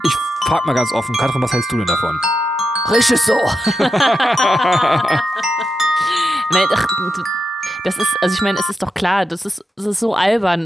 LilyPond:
\new Staff \with { instrumentName = "Glockenspiel" } { \time 3/4 \key c \dorian \tempo 4 = 83 << { d'''8 c'''8 c''''8 d''''8 c''''8 ees'''8 | bes''8 d'''8 g'''8 bes'''8 g'''8 d'''8 | c'''8 ees'''8 bes'''8 c''''8 bes'''8 ees'''8 | d'''8 f'''8 a'''8 d''''8 a'''8 f'''8 | } \\ { r4. d'''8 g'''8 f'''8 | g'''8. g'''16 bes'''4. r8 | r4. bes''8 ees'''4 | f'''2 d'''8. c'''16 | } >> }